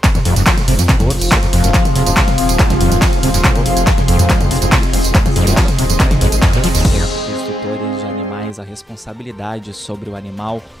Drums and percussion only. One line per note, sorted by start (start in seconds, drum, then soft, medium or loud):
0.04 kick loud
0.04 clap loud
0.04 closed hi-hat medium
0.04 ride medium
0.04 tambourine medium
0.15 closed hi-hat medium
0.15 mid tom medium
0.15 tambourine soft
0.25 closed hi-hat medium
0.25 open hi-hat loud
0.36 closed hi-hat soft
0.36 closed hi-hat medium
0.36 tambourine medium
0.46 kick loud
0.46 snare loud
0.46 clap loud
0.46 closed hi-hat medium
0.46 ride medium
0.46 tambourine soft
0.58 snare medium
0.58 closed hi-hat medium
0.58 mid tom medium
0.58 tambourine soft
0.68 closed hi-hat medium
0.68 open hi-hat loud
0.79 closed hi-hat medium
0.79 closed hi-hat soft
0.79 tambourine medium
0.89 kick loud
0.89 clap loud
0.89 closed hi-hat medium
0.89 ride medium
0.89 tambourine soft
1.00 closed hi-hat medium
1.00 mid tom medium
1.00 tambourine soft
1.10 closed hi-hat medium
1.10 open hi-hat loud
1.21 closed hi-hat medium
1.21 tambourine medium
1.32 kick loud
1.32 snare loud
1.32 clap loud
1.32 closed hi-hat medium
1.32 ride medium
1.32 tambourine medium
1.43 closed hi-hat medium
1.43 tambourine soft
1.53 closed hi-hat medium
1.53 open hi-hat medium
1.64 closed hi-hat medium
1.64 tambourine medium
1.74 kick loud
1.74 clap loud
1.74 closed hi-hat medium
1.74 ride medium
1.74 tambourine medium
1.85 closed hi-hat soft
1.85 closed hi-hat medium
1.85 mid tom medium
1.85 tambourine soft
1.96 closed hi-hat medium
1.96 open hi-hat loud
2.06 closed hi-hat medium
2.06 tambourine medium
2.17 kick loud
2.17 snare loud
2.17 clap loud
2.17 closed hi-hat medium
2.17 ride medium
2.28 snare soft
2.28 closed hi-hat medium
2.28 mid tom medium
2.28 tambourine soft
2.38 closed hi-hat medium
2.38 open hi-hat loud
2.49 closed hi-hat medium
2.49 tambourine medium
2.59 kick loud
2.59 clap loud
2.59 closed hi-hat medium
2.59 ride medium
2.70 snare medium
2.70 closed hi-hat medium
2.70 mid tom medium
2.70 tambourine soft
2.81 closed hi-hat medium
2.81 open hi-hat loud
2.92 closed hi-hat soft
2.92 closed hi-hat medium
2.92 tambourine medium
3.02 kick loud
3.02 snare loud
3.02 clap loud
3.02 closed hi-hat medium
3.02 ride medium
3.02 tambourine medium
3.13 closed hi-hat medium
3.13 tambourine soft
3.23 closed hi-hat medium
3.23 open hi-hat loud
3.34 snare medium
3.34 closed hi-hat medium
3.34 tambourine medium
3.44 kick loud
3.44 clap loud
3.44 closed hi-hat medium
3.44 ride medium
3.44 tambourine medium
3.56 closed hi-hat medium
3.56 mid tom medium
3.56 tambourine soft
3.66 closed hi-hat medium
3.66 open hi-hat loud
3.77 closed hi-hat medium
3.77 closed hi-hat soft
3.77 tambourine medium
3.87 kick loud
3.87 snare loud
3.87 clap loud
3.87 closed hi-hat medium
3.87 ride medium
3.87 tambourine medium
3.98 snare medium
3.98 closed hi-hat medium
3.98 mid tom medium
3.98 tambourine soft
4.08 closed hi-hat medium
4.08 open hi-hat loud
4.19 closed hi-hat medium
4.19 closed hi-hat soft
4.19 tambourine medium
4.30 kick loud
4.30 clap loud
4.30 closed hi-hat medium
4.30 ride medium
4.30 tambourine medium
4.41 closed hi-hat medium
4.41 mid tom loud
4.41 tambourine soft
4.51 closed hi-hat medium
4.51 open hi-hat loud
4.62 closed hi-hat medium
4.62 tambourine medium
4.72 kick loud
4.72 snare loud
4.72 clap loud
4.72 closed hi-hat medium
4.72 ride medium
4.72 tambourine medium
4.83 closed hi-hat medium
4.83 tambourine soft
4.93 closed hi-hat medium
4.93 open hi-hat loud
5.04 closed hi-hat medium
5.04 tambourine medium
5.15 kick loud
5.15 clap loud
5.15 closed hi-hat medium
5.15 ride medium
5.15 tambourine medium
5.26 closed hi-hat soft
5.26 closed hi-hat medium
5.26 mid tom medium
5.26 tambourine soft
5.36 closed hi-hat medium
5.36 open hi-hat loud
5.47 closed hi-hat medium
5.47 tambourine medium
5.57 kick loud
5.57 snare loud
5.57 clap loud
5.57 closed hi-hat loud
5.57 closed hi-hat medium
5.57 ride medium
5.57 tambourine medium
5.68 snare soft
5.68 closed hi-hat medium
5.68 mid tom medium
5.68 tambourine soft
5.79 closed hi-hat medium
5.79 open hi-hat loud
5.90 closed hi-hat medium
5.90 tambourine medium
6.00 kick loud
6.00 clap loud
6.00 closed hi-hat medium
6.00 ride medium
6.00 tambourine medium
6.11 snare medium
6.11 closed hi-hat medium
6.11 mid tom loud
6.11 tambourine soft
6.21 closed hi-hat medium
6.21 open hi-hat loud
6.32 closed hi-hat soft
6.32 closed hi-hat medium
6.32 tambourine medium
6.42 kick loud
6.42 snare loud
6.42 clap loud
6.42 closed hi-hat medium
6.42 ride medium
6.42 tambourine medium
6.53 closed hi-hat medium
6.53 tambourine soft
6.64 closed hi-hat medium
6.64 open hi-hat loud
6.75 snare medium
6.75 closed hi-hat medium
6.75 tambourine medium
6.85 kick loud
6.85 crash medium